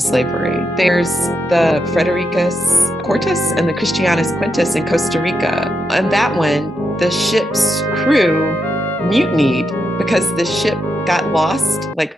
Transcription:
X:1
M:4/4
L:1/8
Q:1/4=81
K:Fm
V:1 name="Trumpet"
A2 B2 c3 d | c2 B2 A4 | c z d2 e3 f | e2 d2 c d2 c |]
V:2 name="Flugelhorn"
F2 G2 A3 B | G2 G2 F4 | A z B2 c3 d | B2 B2 A B2 A |]
V:3 name="French horn" clef=bass
A, A, A, A, A, A, A, A, | B, B, B, B, A, A, A, A, | A, A, A, A, A, A, A, A, | G, G, G, G, A, A, A, A, |]
V:4 name="Euphonium" clef=bass
F, F, F, F, F, F, F, F, | =E, E, E, E, C, C, C, C, | C, C, C, C, C, C, C, C, | D, D, D, D, C, C, C, C, |]
V:5 name="Tuba" clef=bass
F,,,2 F,,,2 F,,,2 F,,,2 | G,,,2 G,,,2 F,,,2 F,,,2 | A,,,2 A,,,2 A,,,2 A,,,2 | B,,,2 B,,,2 A,,,2 A,,,2 |]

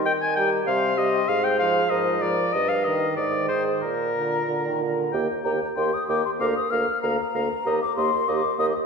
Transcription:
X:1
M:2/4
L:1/16
Q:1/4=96
K:Eb
V:1 name="Flute"
z2 b2 c'2 c'2 | z2 c'2 b2 b2 | z2 b2 e'2 e'2 | z2 b4 b2 |
z2 b2 c' e' d' c' | d' e' f'2 b4- | b d' c'2 d'2 e'2 |]
V:2 name="Oboe"
g a g2 f2 e2 | f g f2 e2 d2 | e f e2 d2 c2 | B6 z2 |
g2 g2 g2 g2 | f2 f2 f2 f2 | e2 e2 e2 e2 |]
V:3 name="Clarinet"
z2 G2 G2 G2 | z2 A2 B2 B2 | z2 B2 A2 A2 | z2 F4 F2 |
G2 G2 G2 G2 | B2 B2 B2 B2 | G2 G2 G2 G2 |]
V:4 name="French horn" clef=bass
z2 G,2 G,2 G,2 | z2 F,2 F,2 F,2 | z2 E,2 E,2 E,2 | z2 D,2 D, E, D,2 |
B,2 B,2 B,2 B,2 | B,2 B,2 B,2 B,2 | B,2 B,2 B,2 B,2 |]
V:5 name="Bassoon" clef=bass
E,4 C,4 | A,,4 A,,4 | G,,4 A,,4 | B,,4 B,,4 |
E,,2 E,,2 E,,2 E,,2 | D,,2 D,,2 D,,2 D,,2 | E,,2 E,,2 E,,2 E,,2 |]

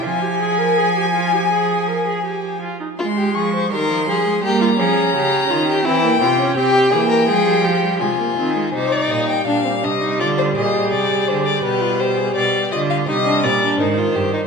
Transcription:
X:1
M:4/4
L:1/16
Q:1/4=83
K:Fm
V:1 name="Violin"
a12- a2 z2 | c'2 d'2 c'4 b8 | g4 g8 a4 | [K:Cm] c d e g f2 e2 d c e2 d2 c d |
=B2 c2 d2 e f e2 d2 c4 |]
V:2 name="Violin"
a12- a2 z2 | F G A c B2 A2 G F A2 G2 F G | =E2 F2 G2 A B A2 G2 F4 | [K:Cm] E4 D C D E F2 A6 |
G F G A G2 F2 E D C D E F G E |]
V:3 name="Viola"
F G A B A G F G A2 B A G2 F E | A,4 G, F, G, A, B,2 D6 | C B, C D C2 B,2 A, G, F, G, A, B, C A, | [K:Cm] G,16- |
G,8 G,4 E,4 |]
V:4 name="Cello" clef=bass
F,12- F,2 z2 | A,2 F,2 E,2 F,2 G,2 F,2 D,2 E,2 | =E,2 C,2 C,2 E,2 F,4 C,2 _E,2 | [K:Cm] C,2 B,,2 B,,2 C,2 D,2 B,,2 C,2 D,2 |
=B,,4 B,,2 D,2 C,2 _B,,2 A,,2 G,,2 |]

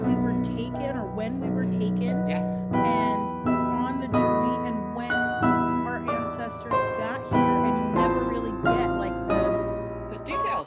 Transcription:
X:1
M:4/4
L:1/8
Q:1/4=91
K:Em
V:1 name="Grand piano"
B,6 z2 | [Bgb]2 [ebe']2 [^db^d']3 [ff'] | [ebe']2 [dd']2 [cc']2 [Bgb]2 | [cac']2 [=fc'=f']2 [^d^d']3 [^c^c'] |]
V:2 name="Grand piano"
[B,,,,B,,,]2 [Beg]2 [B,,,,B,,,]2 [B^df]2 | [E,,B,EG]2 [E,,B,EG]2 [E,,A,B,F]4 | [E,,G,B,E]6 [E,,G,B,E]2 | [A,,,=F,C=F]2 [A,,,F,CF]2 [^A,,,G,^CE]4 |]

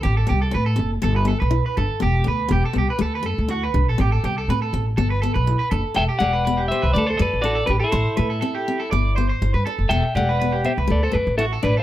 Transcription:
X:1
M:4/4
L:1/16
Q:1/4=122
K:Em
V:1 name="Clean electric guitar"
z16 | z16 | z16 | [eg]2 [df]4 [ce]2 [Ad] [Ac] [Bd]2 [Ad]2 [GB] [EA]- |
[EA]8- [EA]3 z4 z | [eg]2 [df]4 [ce]2 [Ad] [Ac] [Bd]2 [Ae]2 [Bd] c |]
V:2 name="Clean electric guitar"
G A G A B A2 z A B A B2 B A2 | G2 B2 G A G B A B A2 F B2 A | G A G A B A2 z A B A B2 B A2 | A G G B B G2 B2 A A2 F A B A |
c2 B A A G2 A d2 c c2 B A2 | A z G B B G2 B2 A z2 F A B A |]
V:3 name="Steel-string acoustic guitar"
C2 B,2 C2 C2 B,2 B,2 E2 D2 | B,2 A,2 B,2 B,2 A,2 A,2 E2 D2 | C2 B,2 C2 C2 B,2 B,2 E2 D2 | B,2 A,2 B,2 B,2 A,2 A,2 E2 D2 |
z2 A,2 C2 C2 B,2 B,2 E2 D2 | B,2 A,2 B,2 B,2 A,2 A,2 E2 D2 |]
V:4 name="Upright bass" clef=bass
A,,,2 C,,2 A,,2 F,,,2 G,,,3 B,,,2 z G,,, z | E,,,2 D,,2 E,,, z C,, z D,,2 F,, D,,3 C,, ^A,,, | A,,,2 C,,2 A,,2 A,,,2 G,,,3 B,,,2 z F,,, z | E,,, z E,,,4- E,,, C,, D,,2 F,, A,,,3 A,,, z |
A,,, z A,,2 z4 G,,,4 G,,, G,, z F,,, | E,,, z E,,,4- E,,, C,, D,,2 F,, A,,,3 A,,, z |]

